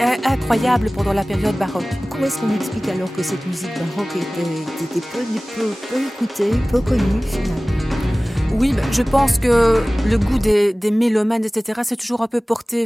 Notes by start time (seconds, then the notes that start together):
Already playing: D#3 C#4 F#4, riser
0.06 F#4, closed hi-hat, shaker
0.18 snare, shaker
0.29 D#3, kick, closed hi-hat
0.41 D#3, closed hi-hat, shaker
0.52 snare, closed hi-hat, shaker
0.64 F#3, snare, shaker
0.76 kick, closed hi-hat
0.87 shaker
0.99 D#3, kick, closed hi-hat, shaker
1.11 shaker
1.22 closed hi-hat
1.33 D#3, kick, shaker
1.44 C#3, snare, closed hi-hat, shaker
1.57 shaker
1.68 snare, closed hi-hat
1.80 A#3, snare, shaker
1.91 kick, closed hi-hat, shaker
2.03 shaker
2.14 D#3
2.26 D#3, shaker
2.37 closed hi-hat, shaker
2.49 F#3, snare, shaker
2.60 snare, closed hi-hat
2.72 kick, shaker
2.83 D#3 D#4, snare, closed hi-hat, shaker
2.95 shaker
3.07 closed hi-hat
3.18 D#3, shaker
3.29 C#3, snare, closed hi-hat, shaker
3.41 closed hi-hat, shaker
3.53 closed hi-hat
3.64 A#3, shaker
3.75 snare, closed hi-hat, shaker
3.87 shaker
3.98 D#3, closed hi-hat
4.10 D#3, closed hi-hat, shaker
4.21 snare, closed hi-hat, shaker
4.33 F#3, shaker
4.45 closed hi-hat
4.56 shaker
4.67 D#3, snare, closed hi-hat, shaker
4.79 closed hi-hat, shaker
4.91 snare
5.02 D#3, closed hi-hat, shaker
5.13 C#3, snare, closed hi-hat, shaker
5.26 shaker
5.37 snare, closed hi-hat
5.48 A#3, shaker
5.60 snare, closed hi-hat, shaker
5.72 snare, shaker
5.83 G#3, snare, closed hi-hat
5.95 D#3, snare, shaker
6.06 snare
6.18 snare
6.30 snare
6.41 snare
6.52 D#1 D#3, kick, closed hi-hat, impact, shaker
6.64 shaker
6.76 closed hi-hat
6.87 A#1 D#3 G#4, kick, shaker
6.98 C#3, snare, clap, closed hi-hat, shaker
7.10 closed hi-hat, shaker
7.22 D#1, closed hi-hat
7.33 A#3 F#4, snare, shaker
7.44 F#4, closed hi-hat, shaker
7.57 snare, shaker
7.68 D#1 D#3, kick, closed hi-hat
7.79 D#3, closed hi-hat, shaker
7.91 snare, clap, closed hi-hat, shaker
8.02 A#1 F#3, snare, shaker
8.14 kick, closed hi-hat
8.26 shaker
8.36 D#1 D#3, kick, closed hi-hat, shaker
8.49 shaker
8.60 closed hi-hat
8.71 A#1 D#3, kick, shaker
8.82 C#3, snare, clap, closed hi-hat, shaker
8.95 shaker
9.06 D#1, snare, closed hi-hat
9.17 A#3, snare, shaker
9.29 kick, closed hi-hat, shaker
9.41 shaker
9.52 D#1 D#3, closed hi-hat
9.63 D#3, shaker
9.75 clap, closed hi-hat, shaker
9.87 A#1 F#3, snare, shaker
9.99 snare, closed hi-hat
10.10 kick, shaker
10.21 D#1 D#3, kick, closed hi-hat, shaker
10.33 shaker
10.45 closed hi-hat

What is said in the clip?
incroyable pendant la période baroque. Comment est-ce qu'on explique alors que cette musique baroque était, était peu, peu, peu écoutée, peu connue finalement? Oui, bah, je pense que le goût des, mélomanes, etc., c'est toujours un peu porté